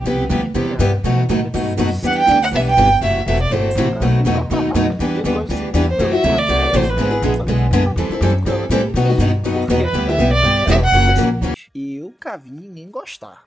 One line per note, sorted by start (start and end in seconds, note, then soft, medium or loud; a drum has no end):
0.04 0.28 C2 medium
0.04 0.23 C3 medium
0.04 0.23 G3 medium
0.04 0.24 B3 medium
0.04 0.24 E4 medium
0.04 0.24 G4 medium
0.29 0.54 D2 medium
0.29 0.40 C3 medium
0.29 0.40 G3 medium
0.29 0.40 B3 medium
0.29 0.41 E4 medium
0.29 0.41 G4 medium
0.54 0.78 E2 medium
0.54 0.72 C3 medium
0.54 0.73 G3 medium
0.54 0.73 B3 medium
0.54 0.73 E4 medium
0.54 0.73 G4 medium
0.79 1.03 G2 medium
0.79 0.89 C3 medium
0.79 0.90 G3 medium
0.79 0.90 B3 medium
0.79 0.90 E4 medium
0.79 0.90 G4 loud
1.03 1.28 B2 medium
1.03 1.22 B2 medium
1.03 1.22 F#3 medium
1.03 1.23 A3 medium
1.03 1.23 D#4 medium
1.03 1.23 F#4 medium
1.03 1.22 B4 medium
1.29 1.53 A2 medium
1.29 1.39 B2 medium
1.29 1.39 F#3 medium
1.29 1.40 A3 medium
1.29 1.40 D#4 medium
1.29 1.40 F#4 medium
1.29 1.39 B4 medium
1.54 1.77 G2 medium
1.54 1.72 B2 medium
1.54 1.72 F#3 medium
1.54 1.72 A3 medium
1.54 1.72 D#4 medium
1.54 1.72 F#4 medium
1.54 1.72 B4 medium
1.78 2.02 F#2 medium
1.78 1.88 B2 medium
1.78 1.89 F#3 medium
1.78 1.89 A3 medium
1.78 1.89 D#4 loud
1.78 1.89 F#4 medium
1.78 1.88 B4 medium
2.03 2.27 E2 medium
2.03 2.21 E3 medium
2.03 2.21 G3 medium
2.03 2.21 B3 medium
2.03 2.22 D4 medium
2.03 2.21 E4 medium
2.03 2.22 G4 medium
2.03 2.22 B4 medium
2.03 2.18 F#5 medium
2.18 2.41 G5 loud
2.27 2.51 D2 medium
2.27 2.38 E3 medium
2.27 2.37 G3 medium
2.27 2.38 B3 medium
2.27 2.38 D4 medium
2.27 2.38 E4 medium
2.27 2.38 G4 medium
2.27 2.38 B4 medium
2.43 2.48 F#5 medium
2.52 2.76 B1 medium
2.52 2.71 E3 medium
2.52 2.71 G3 medium
2.52 2.71 B3 medium
2.52 2.71 D4 medium
2.52 2.71 E4 medium
2.52 2.72 G4 medium
2.52 2.71 B4 medium
2.52 2.61 E5 medium
2.69 3.01 G5 loud
2.77 3.00 G1 medium
2.77 2.87 E3 medium
2.77 2.88 G3 medium
2.77 2.88 B3 medium
2.77 2.87 D4 medium
2.77 2.88 E4 medium
2.77 2.88 G4 loud
2.77 2.88 B4 medium
3.01 3.26 F#1 medium
3.01 3.20 C3 medium
3.01 3.20 E3 medium
3.01 3.20 F#3 medium
3.01 3.20 A3 medium
3.01 3.20 C4 medium
3.01 3.20 E4 medium
3.01 3.21 F#4 medium
3.01 3.21 A4 medium
3.01 3.26 E5 medium
3.26 3.51 E1 medium
3.26 3.37 C3 medium
3.26 3.37 E3 medium
3.26 3.37 F#3 medium
3.26 3.37 A3 medium
3.26 3.37 C4 medium
3.26 3.38 E4 medium
3.26 3.38 F#4 medium
3.26 3.38 A4 medium
3.26 3.40 E5 medium
3.42 3.53 D5 medium
3.51 3.75 G1 medium
3.51 3.69 C3 medium
3.51 3.70 E3 medium
3.51 3.70 F#3 medium
3.51 3.70 A3 medium
3.51 3.70 C4 medium
3.51 3.70 E4 medium
3.51 3.70 F#4 medium
3.51 3.70 A4 medium
3.51 3.90 C5 medium
3.75 3.99 A1 medium
3.75 3.87 C3 medium
3.75 3.87 E3 medium
3.75 3.87 F#3 medium
3.75 3.87 A3 medium
3.75 3.87 C4 loud
3.75 3.87 E4 medium
3.75 3.87 F#4 medium
3.75 3.87 A4 loud
4.00 4.24 B1 medium
4.00 4.19 B2 medium
4.00 4.19 F#3 medium
4.00 4.19 A3 medium
4.00 4.20 D#4 medium
4.00 4.20 F#4 medium
4.00 4.20 B4 medium
4.24 4.49 E2 medium
4.24 4.36 B2 medium
4.24 4.36 F#3 medium
4.24 4.36 A3 medium
4.24 4.36 D#4 medium
4.24 4.37 F#4 medium
4.24 4.36 B4 medium
4.50 4.74 D#2 medium
4.50 4.69 B2 medium
4.50 4.69 F#3 medium
4.50 4.69 A3 medium
4.50 4.69 D#4 medium
4.50 4.69 F#4 medium
4.50 4.69 B4 medium
4.74 4.99 F#2 medium
4.74 4.85 B2 medium
4.74 4.85 F#3 medium
4.74 4.86 A3 medium
4.74 4.86 D#4 medium
4.74 4.86 F#4 medium
4.74 4.86 B4 medium
4.99 5.23 E2 medium
4.99 5.18 E3 medium
4.99 5.18 G3 medium
4.99 5.18 B3 medium
4.99 5.19 D4 medium
4.99 5.19 E4 medium
4.99 5.19 G4 medium
4.99 5.19 B4 medium
5.24 5.48 D#2 medium
5.24 5.35 E3 medium
5.24 5.35 G3 medium
5.24 5.35 B3 medium
5.24 5.36 D4 medium
5.24 5.35 E4 medium
5.24 5.36 G4 medium
5.24 5.35 B4 medium
5.49 5.73 D2 medium
5.49 5.68 E3 medium
5.49 5.68 G3 medium
5.49 5.68 B3 medium
5.49 5.68 D4 medium
5.49 5.68 E4 medium
5.49 5.68 G4 medium
5.49 5.68 B4 medium
5.74 5.98 E2 medium
5.74 5.84 E3 medium
5.74 5.85 G3 medium
5.74 5.84 B3 medium
5.74 5.85 D4 medium
5.74 5.85 E4 medium
5.74 5.85 G4 medium
5.74 5.85 B4 medium
5.90 6.12 C5 medium
5.99 6.23 F#2 medium
5.99 6.12 C3 medium
5.99 6.12 E3 medium
5.99 6.17 F#3 medium
5.99 6.13 A3 medium
5.99 6.17 C4 medium
5.99 6.13 E4 medium
5.99 6.12 F#4 medium
5.99 6.18 A4 medium
6.13 6.23 A3 soft
6.13 6.23 E4 medium
6.13 6.23 F#4 medium
6.13 6.40 E5 loud
6.24 6.48 D2 medium
6.24 6.34 C3 medium
6.24 6.34 E3 medium
6.24 6.34 F#3 medium
6.24 6.34 A3 medium
6.24 6.34 C4 medium
6.24 6.34 E4 medium
6.24 6.34 F#4 medium
6.24 6.35 A4 medium
6.39 6.78 D5 loud
6.48 6.72 C2 medium
6.48 6.66 C3 medium
6.48 6.67 E3 medium
6.48 6.66 F#3 medium
6.48 6.67 A3 medium
6.48 6.67 C4 medium
6.48 6.67 E4 medium
6.48 6.67 F#4 medium
6.48 6.67 A4 medium
6.73 6.96 A1 medium
6.73 6.83 C3 medium
6.73 6.83 E3 medium
6.73 6.83 F#3 medium
6.73 6.84 A3 medium
6.73 6.84 C4 medium
6.73 6.84 E4 medium
6.73 6.84 F#4 medium
6.73 6.84 A4 loud
6.73 6.92 C5 medium
6.90 7.13 B4 medium
6.97 7.21 G#1 medium
6.97 7.11 D3 medium
6.97 7.11 G#3 medium
6.97 7.11 B3 medium
6.97 7.11 E4 medium
6.97 7.09 G#4 medium
7.11 7.22 B3 soft
7.11 7.22 E4 medium
7.11 7.22 G#4 medium
7.22 7.46 A#1 medium
7.22 7.33 D3 medium
7.22 7.33 G#3 medium
7.22 7.33 B3 medium
7.22 7.33 E4 medium
7.22 7.33 G#4 medium
7.47 7.70 B1 medium
7.47 7.66 D3 medium
7.47 7.65 G#3 medium
7.47 7.66 B3 medium
7.47 7.66 E4 medium
7.47 7.66 G#4 medium
7.71 7.95 F#2 medium
7.71 7.82 D3 medium
7.71 7.82 G#3 medium
7.71 7.83 B3 medium
7.71 7.83 E4 medium
7.71 7.83 G#4 loud
7.96 8.09 E2 medium
7.96 8.10 E3 medium
7.96 8.10 G3 medium
7.96 8.10 C4 medium
7.96 8.11 E4 medium
7.96 8.10 A4 medium
8.10 8.22 C4 soft
8.10 8.22 E4 medium
8.10 8.21 A4 medium
8.10 muted upright bass stroke soft
8.21 8.44 F#2 loud
8.21 8.32 E3 medium
8.21 8.32 G3 medium
8.21 8.32 C4 medium
8.21 8.32 E4 medium
8.21 8.32 A4 medium
8.45 8.69 G2 medium
8.45 8.64 E3 medium
8.45 8.64 G3 medium
8.45 8.64 C4 medium
8.45 8.64 E4 medium
8.45 8.65 A4 medium
8.69 8.93 A2 medium
8.69 8.81 E3 medium
8.69 8.81 G3 medium
8.69 8.81 C4 loud
8.69 8.81 E4 loud
8.69 8.81 A4 loud
8.94 9.17 B2 medium
8.94 9.08 B2 medium
8.94 9.14 D#3 medium
8.94 9.09 F#3 medium
8.94 9.09 B3 medium
8.94 9.09 D#4 medium
8.94 9.08 F#4 medium
8.94 9.14 B4 medium
9.09 9.20 B3 soft
9.09 9.20 D#4 medium
9.09 9.20 F#4 medium
9.18 9.43 G2 medium
9.18 9.30 B2 medium
9.18 9.30 D#3 medium
9.18 9.30 F#3 medium
9.18 9.31 B3 medium
9.18 9.31 D#4 medium
9.18 9.31 F#4 medium
9.18 9.30 B4 medium
9.43 9.67 F#2 medium
9.43 9.62 B2 medium
9.43 9.63 D#3 medium
9.43 9.63 F#3 medium
9.43 9.63 B3 medium
9.43 9.63 D#4 medium
9.43 9.63 F#4 medium
9.43 9.63 B4 medium
9.68 9.92 E2 medium
9.68 9.79 B2 medium
9.68 9.80 D#3 medium
9.68 9.80 F#3 medium
9.68 9.80 B3 medium
9.68 9.80 D#4 medium
9.68 9.80 F#4 medium
9.68 9.80 B4 loud
9.84 10.06 B4 medium
9.93 10.17 D2 medium
9.93 10.07 G3 medium
9.93 10.07 B3 medium
9.93 10.08 E4 medium
9.93 10.07 G4 medium
10.09 10.19 B3 soft
10.09 10.19 E4 medium
10.09 10.19 G4 medium
10.09 10.31 E5 medium
10.18 10.42 B1 medium
10.18 10.29 G3 medium
10.18 10.29 B3 medium
10.18 10.30 E4 medium
10.18 10.30 G4 medium
10.33 10.66 D5 loud
10.42 10.66 G1 medium
10.42 10.62 G3 medium
10.42 10.62 B3 medium
10.42 10.62 E4 medium
10.42 10.63 G4 medium
10.67 10.91 E1 loud
10.67 10.78 G3 medium
10.67 10.78 B3 medium
10.67 10.79 E4 medium
10.67 10.79 G4 medium
10.67 10.76 E5 medium
10.84 11.06 F#5 loud
10.92 11.16 F#1 medium
10.92 11.06 C#3 medium
10.92 11.06 E3 medium
10.92 11.11 F#3 medium
10.92 11.07 A#3 medium
10.92 11.07 C#4 medium
10.92 11.11 E4 medium
10.92 11.06 F#4 medium
10.92 11.11 A#4 medium
11.07 11.17 A#3 soft
11.07 11.18 C#4 medium
11.07 11.17 F#4 medium
11.16 11.41 A#1 medium
11.16 11.27 C#3 medium
11.16 11.28 E3 medium
11.16 11.27 F#3 medium
11.16 11.28 A#3 medium
11.16 11.28 C#4 medium
11.16 11.28 E4 medium
11.16 11.28 F#4 medium
11.16 11.28 A#4 loud
11.41 11.54 D#2 medium
11.41 11.54 C#3 medium
11.41 11.54 E3 medium
11.41 11.54 F#3 medium
11.41 11.54 A#3 medium
11.41 11.54 C#4 medium
11.41 11.54 E4 medium
11.41 11.54 F#4 medium
11.41 11.54 A#4 medium